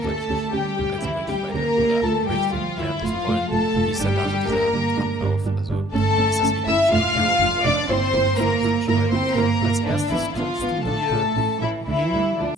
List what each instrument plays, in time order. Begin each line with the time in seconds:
0.03 double bass section D2, cello section A3, viola section C#4 G4, violin section A4 A5
0.28 double bass section D2, viola section C#4 G4
0.53 double bass section D2, cello section G3, viola section C#4 G4, violin section G4 G5
0.77 double bass section D2, viola section C#4 G4
1.02 double bass section D2, cello section E3, viola section C#4 G4, violin section E4 E5
1.27 double bass section D2, cello section G3, viola section C#4 G4, violin section G4 G5
1.52 double bass section D2, cello section A#3, viola section C#4 G4, violin section A#4 A#5
1.77 double bass section D2, viola section C#4 G4
2.02 double bass section D2, viola section A3 F4, cello section A3, violin section A4 A5
2.28 double bass section D2, cello section G3, viola section A3 F4, violin section G4 G5
2.52 double bass section D2, cello section F3, viola section A3 F4, violin section F4 F5
2.77 double bass section D2, cello section E3, viola section A3 F4, violin section E4 E5
3.02 double bass section F1, cello section F3, viola section A3 F4, violin section F4 F5
3.27 double bass section F1, viola section A3 F4
3.51 double bass section F1, cello section A3, viola section A3 F4, violin section A4 A5
3.76 double bass section F1, viola section A3 F4
3.99 double bass section G1, cello section G3, viola section G3 D4, violin section G4 G5
4.24 double bass section G1, viola section G3 D4
4.48 double bass section G1, viola section G3 D4, cello section A#3, violin section A#4 A#5
4.72 double bass section G1, viola section G3 D4
4.97 double bass section G1, viola section G3 D4
5.21 double bass section G1, viola section G3 D4
5.45 double bass section G1, viola section G3 D4
5.70 double bass section G1, viola section G3 D4
5.93 double bass section G1, cello section A3, viola section A3 C#4, violin section A4 A5
6.18 double bass section G1, viola section A3 C#4
6.42 double bass section G1, viola section A3 C#4
6.67 double bass section G1, viola section A3 C#4, cello section E4, violin section E5 E6
6.91 double bass section F1, viola section A3 D4, cello section F4, violin section F5 F6
7.16 double bass section F1, viola section A3 D4
7.40 double bass section F1, viola section A3 D4
7.64 double bass section F1, viola section A3 D4, cello section D4, violin section D5 D6
7.89 double bass section G1, viola section A#3 E4, cello section C4, violin section C5 C6
8.13 double bass section G1, viola section A#3 E4
8.38 double bass section G1, cello section A#3, viola section A#3 E4, violin section A#4 A#5
8.62 double bass section G1, viola section A#3 E4
8.87 double bass section G1, viola section A#3 E4, cello section A#3, violin section A#4 A#5
9.11 double bass section G1, viola section A#3 E4, cello section C4, violin section C5 C6
9.36 double bass section G1, cello section A#3, viola section A#3 E4, violin section A#4 A#5
9.61 double bass section G1, viola section A#3 E4
9.86 double bass section G#1, cello section D3, viola section B3 D4, violin section D4 D5
10.10 double bass section G#1, cello section E3, viola section B3 D4, violin section E4 E5
10.35 double bass section G#1, cello section F3, viola section B3 D4, violin section F4 F5
10.60 double bass section G#1, viola section B3 D4
10.84 double bass section A1, cello section A3, viola section D4 F4, violin section A4 A5
11.10 double bass section A1, viola section D4 F4
11.36 double bass section A1, viola section C#4 E4
11.61 double bass section A1, cello section E3, viola section C#4 E4, violin section E4 E5
11.87 double bass section D2, cello section E3, viola section A3 D4, violin section E4 E5
12.13 double bass section D2, viola section A3 D4
12.39 double bass section D2, cello section D3, viola section F3, violin section D4 D5